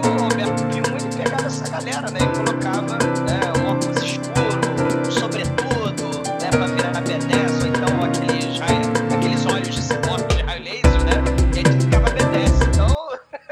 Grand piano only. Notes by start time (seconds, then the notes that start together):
0.03 A#2 A#3 C4 D4 A4
0.45 A#2 A#3 C4 D4 A4
2.19 C3 C4 D4 D#4 B4
2.27 E4
3.00 C3 C4 D4 E4 B4
3.55 C3 C4 D4 E4 C5
4.36 C3 C4 D4 E4 B4
4.77 C3 C4 D4 E4 A#4
4.85 B4
5.98 A4 D5
6.25 D5 G5
6.40 B4 E5
6.52 B2 B3 C#4 D#4 A#4
7.33 B2 B3 C#4 D#4 A#4
7.87 B2 B3 C#4 D#4 E4
7.95 F4
8.68 A#2 A#3 C4 D4 A4
9.10 A#2 A#3 C4 D4 A4
9.91 A4 D5
10.04 A#4 E5
10.19 A4 D5
10.84 C3 C4 D4 E4 B4
12.19 C3 C4 D4 D#4 D5
12.27 E4